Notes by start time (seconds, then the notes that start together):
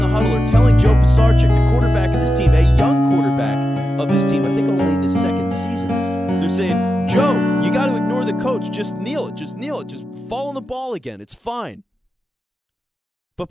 Already playing: B1 B2 F#3 D4 F#4
0.20 A3
0.53 A1 D4
0.85 B1 B2
1.17 E4
1.49 G#4
1.81 E4
2.14 B3
2.46 B1 E4
2.78 C#3
3.10 C#4
3.44 E4
3.76 C#4
4.09 G3
4.43 C#4
4.79 F#2
5.15 A#3
5.51 C#4
5.89 A#3
6.28 F#3
6.69 A#3
7.08 B2 F#3
7.15 A3 D4